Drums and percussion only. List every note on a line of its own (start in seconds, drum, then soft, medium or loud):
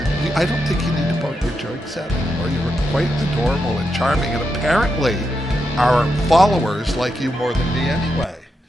0.06 kick loud
0.06 crash medium
0.47 crash medium
0.73 kick loud
0.73 crash medium
1.14 crash medium
1.41 kick loud
1.41 snare loud
1.41 crash medium
1.82 crash medium
2.10 kick loud
2.10 crash medium
2.50 crash medium
2.78 kick loud
2.78 crash medium
3.18 crash medium
3.46 kick loud
3.46 crash medium
3.86 crash medium
4.14 kick loud
4.14 snare loud
4.14 crash medium
4.55 crash medium
4.83 kick loud
4.83 crash medium
5.23 crash medium
5.51 kick loud
5.51 crash medium
5.92 crash medium
6.19 kick loud
6.19 crash medium
6.59 crash medium
6.87 kick loud
6.87 snare loud
6.87 crash medium
7.27 crash medium
7.55 kick loud
7.55 crash medium
7.95 crash medium